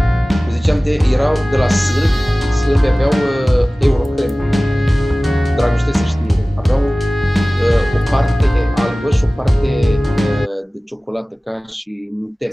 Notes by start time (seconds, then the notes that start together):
Already playing: A#1 D#3 F#3 A#3 F4 F5
0.30 D#2, snare
0.65 G1, kick, snare
0.98 G#1 G#2 G#3 C4 F#4 G#4, kick, closed hi-hat
1.36 closed hi-hat
1.57 F#1
1.70 snare, closed hi-hat
2.05 G#2 G#3 C4 F#4, kick, open hi-hat
2.27 G#1
2.40 A#1 A#2 A#3 D4 F4, closed hi-hat
2.63 closed hi-hat
2.74 A#1 A#2 A#3 D4 F4 C5, kick, closed hi-hat
3.12 A#4, snare, closed hi-hat
3.47 A#1, kick, closed hi-hat
3.81 C#2 C#3 G#3 D#4 F4, kick, closed hi-hat
4.18 G#4, closed hi-hat
4.39 G#1 C#3 G#3 D#4 F4
4.53 snare, closed hi-hat
4.88 C#3 G#3 D#4 F4, kick, open hi-hat
5.10 C#2
5.23 D#2 D#3 F#3 A#3 F#4 F5, closed hi-hat
5.45 closed hi-hat
5.59 A#1 F4, closed hi-hat
5.94 D#2, snare, closed hi-hat
6.30 G1, kick, closed hi-hat
6.64 G#1 G#2 G#3 C4 F#4 G#4, kick, closed hi-hat
7.01 closed hi-hat
7.22 F#1
7.36 snare, closed hi-hat
7.70 G#2 G#3 C4 F#4, kick, open hi-hat
7.92 G#1
8.05 A#1 A#2 A#3 D4 F4, closed hi-hat
8.28 closed hi-hat
8.39 A#1 A#2 A#3 D4 F4 C5, kick, closed hi-hat
8.76 A#4, snare, closed hi-hat
9.12 A#1, kick, closed hi-hat
9.46 C#2 C#3 G#3 D#4 F4, kick, closed hi-hat
9.83 G#4, kick, snare, closed hi-hat
10.04 G#1 C#3 G#3 D#4 F4, closed hi-hat
10.18 snare, closed hi-hat